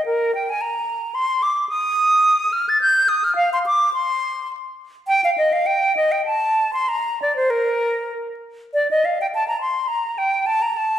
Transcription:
0.06 0.34 A#4 medium
0.35 0.51 G5 medium
0.49 0.63 G#5 medium
0.61 1.16 A#5 medium
1.14 1.44 C6 medium
1.42 1.68 D6 medium
1.69 2.54 D#6 medium
2.52 2.70 F6 medium
2.69 2.81 A6 medium
2.81 3.10 G6 medium
3.08 3.25 D#6 medium
3.24 3.35 F6 medium
3.35 3.50 F5 loud
3.53 3.59 C6 medium
3.66 3.93 D6 medium
3.94 4.49 C6 medium
5.08 5.21 G5 medium
5.24 5.30 F5 medium
5.37 5.54 D#5 medium
5.52 5.68 F5 medium
5.66 5.95 G5 medium
5.97 6.13 D#5 medium
6.12 6.25 G5 medium
6.25 6.71 A5 medium
6.73 6.90 C6 medium
6.88 7.19 A#5 medium
7.22 7.35 D5 medium
7.36 7.52 C5 medium
7.50 8.11 A#4 medium
8.74 8.87 D5 medium
8.91 9.06 D#5 medium
9.05 9.18 F5 medium
9.21 9.27 G5 medium
9.34 9.47 A5 medium
9.48 9.60 A#5 medium
9.61 9.89 C6 medium
9.88 10.19 A#5 medium
10.18 10.48 G5 medium
10.46 10.63 A5 medium
10.62 10.78 A#5 medium
10.77 10.98 A5 medium

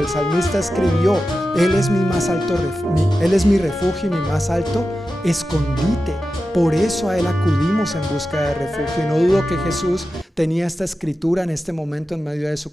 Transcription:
0.01 0.42 A#1 medium
0.01 0.34 G#4 loud
0.01 brush sweep soft
0.01 kick soft
0.01 snare soft
0.16 snare soft
0.30 0.49 F4 loud
0.30 snare soft
0.43 0.85 F2 medium
0.43 kick soft
0.43 snare medium
0.43 hi-hat pedal medium
0.48 0.63 D4 medium
0.62 0.76 A#3 medium
0.71 0.85 G3 medium
0.71 0.84 A#3 medium
0.71 0.85 B3 medium
0.71 0.92 C4 loud
0.71 0.84 D#4 medium
0.71 0.85 F4 medium
0.86 1.27 G2 medium
0.86 brush sweep medium
0.86 kick soft
0.86 snare soft
0.90 1.17 B3 medium
1.14 1.32 C#4 medium
1.14 snare medium
1.27 1.54 B2 medium
1.27 1.57 D#4 medium
1.27 kick soft
1.27 snare medium
1.27 hi-hat pedal medium
1.55 1.74 E4 loud
1.55 muted upright bass stroke soft
1.55 snare soft
1.70 2.11 C3 medium
1.70 2.98 F4 medium
1.70 brush sweep medium
1.70 kick soft
1.70 snare soft
2.12 2.53 A#2 loud
2.12 2.37 G3 medium
2.12 2.37 A#3 medium
2.12 2.38 C4 medium
2.12 2.38 D4 medium
2.12 2.38 D#4 medium
2.12 kick soft
2.12 snare medium
2.12 hi-hat pedal medium
2.40 snare soft
2.54 2.95 F2 medium
2.54 brush sweep soft
2.54 kick soft
2.54 snare soft
2.83 3.36 G3 medium
2.83 3.36 A3 medium
2.83 3.37 C4 medium
2.83 3.37 D#4 medium
2.83 3.37 F4 medium
2.96 3.22 G2 medium
2.96 hi-hat pedal medium
3.10 snare medium
3.25 snare medium
3.38 3.79 A#1 medium
3.38 3.64 G#3 medium
3.38 3.64 C4 medium
3.38 3.64 D4 medium
3.38 3.64 F4 medium
3.38 brush sweep soft
3.38 kick medium
3.38 snare soft
3.38 crash medium
3.68 4.07 C#4 medium
3.80 4.22 D2 medium
3.80 kick soft
3.80 snare medium
3.80 hi-hat pedal soft
4.11 4.28 D4 medium
4.22 4.63 G1 medium
4.22 brush sweep soft
4.22 kick soft
4.22 snare soft
4.27 4.53 A#3 medium
4.53 5.12 A#3 medium
4.64 5.06 G#1 medium
4.64 4.90 G#3 medium
4.64 4.91 C4 soft
4.64 4.91 D4 soft
4.64 4.91 F4 medium
4.64 kick soft
4.64 snare medium
4.64 hi-hat pedal soft
5.06 5.48 A#1 medium
5.06 5.81 D4 medium
5.06 brush sweep soft
5.06 kick soft
5.06 snare soft
5.49 5.90 C2 medium
5.49 kick soft
5.49 snare medium
5.49 hi-hat pedal medium
5.76 5.90 G#3 medium
5.76 5.90 C4 medium
5.76 6.20 C#4 medium
5.76 5.90 D4 medium
5.76 5.91 F4 medium
5.76 snare medium
5.76 ride medium
5.92 6.32 D2 medium
5.92 brush sweep soft
6.21 6.40 D4 medium
6.33 6.74 D#2 medium
6.33 kick soft
6.33 snare medium
6.33 hi-hat pedal medium
6.38 6.64 A#3 medium
6.65 7.22 A#3 medium
6.75 7.17 F2 medium
6.75 7.01 G#3 medium
6.75 7.02 C4 medium
6.75 7.02 D4 medium
6.75 7.02 F4 medium
6.75 brush sweep soft
6.75 kick soft
6.75 snare soft
7.18 7.59 G2 medium
7.18 7.43 G#3 medium
7.18 7.44 C4 soft
7.18 7.44 D4 medium
7.18 7.92 D4 medium
7.18 7.44 F4 medium
7.18 kick soft
7.18 snare medium
7.18 hi-hat pedal medium
7.46 snare soft
7.60 8.01 G#2 medium
7.60 brush sweep medium
7.60 kick soft
7.60 snare soft
7.91 8.31 C#4 medium
8.02 8.43 F2 medium
8.02 kick soft
8.02 snare medium
8.02 hi-hat pedal medium
8.33 8.49 D4 medium
8.44 8.85 D2 medium
8.44 8.72 A#3 medium
8.44 brush sweep soft
8.44 kick soft
8.44 snare soft
8.73 9.31 A#3 medium
8.86 9.27 A#1 medium
8.86 kick soft
8.86 snare medium
8.86 hi-hat pedal medium
9.28 9.69 C2 medium
9.28 9.99 D4 medium
9.28 brush sweep soft
9.28 kick soft
9.28 snare soft
9.55 9.69 G#3 medium
9.55 9.69 C4 medium
9.55 9.69 D4 medium
9.55 9.70 F4 medium
9.70 10.11 D2 medium
9.70 kick soft
9.70 snare medium
9.70 hi-hat pedal medium
9.98 snare soft
10.12 10.22 D#2 medium
10.12 10.22 G3 medium
10.12 10.22 A#3 soft
10.12 10.22 C#4 soft
10.12 10.22 F4 medium
10.12 brush sweep soft
10.12 kick soft
10.12 snare soft

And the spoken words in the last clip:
El salmista escribió, Él es mi más alto, Él es mi refugio y mi más alto escondite. Por eso a Él acudimos en busca de refugio. Y no dudo que Jesús tenía esta escritura en este momento en medio de su